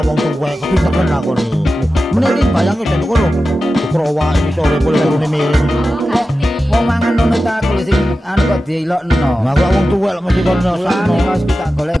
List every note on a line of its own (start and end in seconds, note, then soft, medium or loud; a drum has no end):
0.00 0.35 A#3 loud
0.00 0.35 B3 medium
0.00 0.36 D#4 medium
0.00 0.36 F4 loud
0.00 0.16 A#4 medium
0.00 muted clean electric guitar stroke medium
0.00 kick medium
0.00 closed hi-hat medium
0.17 0.31 B3 medium
0.17 0.32 F4 medium
0.17 0.45 G#4 medium
0.17 0.32 A#4 loud
0.17 0.32 D#5 loud
0.17 snare medium
0.17 cowbell medium
0.33 closed hi-hat soft
0.47 0.75 G4 medium
0.47 muted clean electric guitar stroke medium
0.47 open hi-hat medium
0.63 0.73 B3 medium
0.63 0.73 F4 medium
0.63 0.73 A#4 medium
0.63 0.73 D#5 medium
0.63 closed hi-hat medium
0.76 1.14 D#2 loud
0.76 0.84 F#3 medium
0.76 1.40 A#3 medium
0.76 1.40 C#4 medium
0.76 1.40 F4 loud
0.76 muted clean electric guitar stroke soft
0.76 kick loud
0.76 closed hi-hat medium
0.76 cowbell medium
0.83 1.43 G3 medium
0.93 1.06 C#4 medium
0.93 1.06 F4 medium
0.93 1.06 G4 medium
0.93 1.07 D#5 medium
0.93 closed hi-hat medium
1.07 muted clean electric guitar stroke soft
1.07 closed hi-hat medium
1.07 cowbell medium
1.23 muted clean electric guitar stroke soft
1.23 closed hi-hat medium
1.36 muted fingered electric bass stroke medium
1.36 snare loud
1.36 cowbell medium
1.52 1.64 D#3 loud
1.52 muted clean electric guitar stroke soft
1.52 closed hi-hat soft
1.66 1.80 C#4 medium
1.66 1.80 F4 medium
1.66 1.81 G4 medium
1.66 1.81 D#5 medium
1.66 kick loud
1.66 snare soft
1.66 closed hi-hat medium
1.82 1.94 D#2 loud
1.82 closed hi-hat medium
1.95 2.10 C#4 medium
1.95 2.10 F4 loud
1.95 2.10 G4 medium
1.95 2.11 D#5 medium
1.95 kick loud
1.95 closed hi-hat medium
1.95 cowbell medium
2.12 2.24 G2 medium
2.12 closed hi-hat soft
2.25 2.74 G3 medium
2.25 2.74 A#3 medium
2.25 2.74 C#4 medium
2.25 2.74 F4 loud
2.25 muted clean electric guitar stroke soft
2.25 closed hi-hat medium
2.25 cowbell medium
2.41 2.56 F2 loud
2.41 2.52 C#4 medium
2.41 2.52 F4 medium
2.41 2.51 G4 medium
2.41 2.51 D#5 medium
2.41 kick medium
2.41 closed hi-hat medium
2.55 2.69 G2 loud
2.55 muted clean electric guitar stroke soft
2.55 snare loud
2.55 cowbell medium
2.71 muted clean electric guitar stroke soft
2.71 closed hi-hat medium
2.85 2.99 D2 medium
2.85 3.05 C#4 medium
2.85 3.02 F4 loud
2.85 3.02 G4 loud
2.85 3.01 D#5 loud
2.85 closed hi-hat medium
3.02 muted clean electric guitar stroke soft
3.02 closed hi-hat medium
3.15 3.53 D#2 loud
3.15 3.78 G3 loud
3.15 3.79 A#3 medium
3.15 3.29 C#4 medium
3.15 3.79 C#4 medium
3.15 3.79 F4 loud
3.15 3.30 F4 medium
3.15 3.30 G4 loud
3.15 3.30 D#5 loud
3.15 kick loud
3.15 closed hi-hat medium
3.15 cowbell medium
3.31 muted clean electric guitar stroke medium
3.31 closed hi-hat medium
3.45 muted clean electric guitar stroke medium
3.45 closed hi-hat medium
3.45 cowbell medium
3.61 3.72 C#4 medium
3.61 3.72 F4 medium
3.61 3.71 G4 medium
3.61 3.71 D#5 medium
3.61 closed hi-hat soft
3.75 3.89 C#4 medium
3.75 3.89 F4 medium
3.75 3.90 G4 medium
3.75 3.90 D#5 loud
3.75 muted fingered electric bass stroke medium
3.75 snare loud
3.75 cowbell medium
3.91 4.02 D#3 loud
3.91 closed hi-hat soft
4.05 muted clean electric guitar stroke soft
4.05 closed hi-hat medium
4.21 4.35 D#2 medium
4.21 4.31 C#4 soft
4.21 4.31 F4 medium
4.21 4.31 G4 medium
4.21 4.31 D#5 medium
4.21 closed hi-hat medium
4.34 4.59 F2 loud
4.34 4.49 C#4 medium
4.34 4.49 F4 medium
4.34 4.49 G4 loud
4.34 4.49 D#5 loud
4.34 kick loud
4.34 closed hi-hat loud
4.34 cowbell medium
4.51 muted clean electric guitar stroke soft
4.51 closed hi-hat soft
4.64 5.12 G3 loud
4.64 5.12 A#3 medium
4.64 4.75 C#4 medium
4.64 5.12 C#4 medium
4.64 4.75 F4 medium
4.64 5.13 G4 loud
4.64 4.76 G4 medium
4.64 4.76 D#5 medium
4.64 kick medium
4.64 closed hi-hat medium
4.64 cowbell medium
4.80 muted clean electric guitar stroke soft
4.80 kick medium
4.80 closed hi-hat medium
4.94 5.14 C#4 loud
4.94 5.14 F4 loud
4.94 5.15 G4 medium
4.94 5.15 D#5 medium
4.94 snare medium
4.94 cowbell medium
5.11 closed hi-hat medium
5.24 muted clean electric guitar stroke soft
5.24 closed hi-hat medium
5.39 5.50 C#4 medium
5.39 5.50 F4 medium
5.39 5.50 G4 medium
5.39 5.49 D#5 medium
5.39 closed hi-hat medium
5.53 5.91 C#2 loud
5.53 6.16 A#3 loud
5.53 6.17 B3 medium
5.53 6.17 D#4 medium
5.53 6.17 F4 loud
5.53 muted clean electric guitar stroke soft
5.53 kick loud
5.53 closed hi-hat loud
5.53 cowbell loud
5.69 5.81 B3 medium
5.69 5.82 F4 medium
5.69 5.82 A#4 medium
5.69 5.82 D#5 loud
5.69 closed hi-hat medium
5.83 muted clean electric guitar stroke soft
5.83 closed hi-hat medium
5.83 cowbell medium
5.99 muted clean electric guitar stroke medium
5.99 closed hi-hat soft
6.13 muted fingered electric bass stroke medium
6.13 snare loud
6.13 cowbell medium
6.29 6.40 C#3 loud
6.29 muted clean electric guitar stroke soft
6.29 closed hi-hat soft
6.43 6.57 B3 medium
6.43 6.57 F4 medium
6.43 6.57 A#4 medium
6.43 6.58 D#5 loud
6.43 kick loud
6.43 closed hi-hat medium
6.59 6.70 C#2 medium
6.59 muted clean electric guitar stroke soft
6.59 closed hi-hat medium
6.73 6.87 B3 medium
6.73 6.87 F4 medium
6.73 6.87 A#4 loud
6.73 6.87 D#5 loud
6.73 kick loud
6.73 closed hi-hat loud
6.73 cowbell medium
6.88 7.00 F2 medium
6.88 closed hi-hat soft
7.01 7.50 A#3 loud
7.01 7.50 B3 medium
7.01 7.50 D#4 medium
7.01 7.50 F4 loud
7.01 muted clean electric guitar stroke medium
7.01 closed hi-hat medium
7.01 cowbell medium
7.18 7.32 D#2 medium
7.18 7.29 B3 medium
7.18 7.28 F4 medium
7.18 7.28 A#4 medium
7.18 7.28 D#5 medium
7.18 kick medium
7.18 closed hi-hat medium
7.32 7.45 F2 loud
7.32 muted clean electric guitar stroke medium
7.32 snare medium
7.32 cowbell medium
7.48 muted clean electric guitar stroke soft
7.48 closed hi-hat medium
7.62 7.75 C2 loud
7.62 7.82 B3 medium
7.62 7.79 F4 medium
7.62 7.78 A#4 medium
7.62 7.77 D#5 medium
7.62 closed hi-hat medium
7.78 muted clean electric guitar stroke soft
7.78 closed hi-hat medium
7.91 8.12 C#2 loud
7.91 8.12 A#3 loud
7.91 8.12 B3 loud
7.91 8.12 D#4 loud
7.91 8.12 F4 loud
7.91 8.13 F4 loud
7.91 8.13 A#4 loud
7.91 8.13 D#5 loud
7.91 kick loud
7.91 snare loud
7.91 crash medium
8.37 8.57 C#2 medium
8.37 8.57 A#3 loud
8.37 8.57 B3 loud
8.37 8.58 B3 loud
8.37 8.57 D#4 loud
8.37 8.57 F4 loud
8.37 8.58 F4 loud
8.37 8.57 A#4 medium
8.37 8.57 D#5 loud
8.37 kick loud
8.37 snare loud
9.10 9.31 C#2 loud
9.10 9.31 A#3 loud
9.10 9.31 B3 loud
9.10 9.31 D#4 loud
9.10 9.31 F4 loud
9.10 9.32 A#4 loud
9.10 9.32 D#5 loud
9.10 kick loud
9.10 snare loud
9.56 9.68 C#2 loud
9.56 9.68 A#3 loud
9.56 9.68 B3 loud
9.56 9.68 D#4 loud
9.56 9.68 F4 loud
9.56 9.69 F4 loud
9.56 9.69 A#4 loud
9.56 9.69 D#5 loud
9.56 kick loud
9.56 snare loud
9.70 9.91 C#2 loud
9.70 9.90 A#3 medium
9.70 9.91 B3 loud
9.70 9.91 D#4 loud
9.70 9.91 F4 loud
9.70 9.92 A#4 loud
9.70 9.92 D#5 loud
9.70 kick loud
9.70 snare medium
9.70 crash medium
10.29 10.67 A#1 medium
10.29 10.61 G#3 medium
10.29 10.61 C4 medium
10.29 10.61 D4 medium
10.29 10.61 F4 loud
10.29 muted clean electric guitar stroke soft
10.29 kick loud
10.29 crash loud
10.46 10.58 D4 medium
10.46 10.59 G#4 medium
10.46 10.59 C5 medium
10.46 10.60 F5 medium
10.46 closed hi-hat medium
10.59 muted clean electric guitar stroke soft
10.59 closed hi-hat medium
10.75 muted clean electric guitar stroke soft
10.75 closed hi-hat soft
10.89 11.52 G#3 medium
10.89 11.52 C4 medium
10.89 11.52 D4 medium
10.89 11.53 G#4 medium
10.89 muted fingered electric bass stroke soft
10.89 snare loud
11.05 11.17 A#2 loud
11.05 muted clean electric guitar stroke soft
11.05 closed hi-hat soft
11.19 11.33 D4 medium
11.19 11.33 G#4 medium
11.19 11.33 C5 medium
11.19 11.33 F5 medium
11.19 kick loud
11.19 closed hi-hat medium
11.34 11.47 A#1 medium
11.34 muted clean electric guitar stroke soft
11.34 closed hi-hat medium
11.49 11.63 D4 medium
11.49 11.63 G#4 medium
11.49 11.63 C5 medium
11.49 11.63 F5 loud
11.49 kick loud
11.49 closed hi-hat loud
11.65 11.76 D2 medium
11.65 closed hi-hat soft
11.78 muted clean electric guitar stroke soft
11.78 closed hi-hat medium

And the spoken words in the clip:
wong tuwek kepinteran aku niku. Lho, Menelin bayange jane kono. Dikrowaki ini sore boleh turune miring. Oh, Wong wong mangan nunut aku lho sing anu kok dielokno. Aku lak wong tuwek lek mesti kono sakno. kaosku tak golek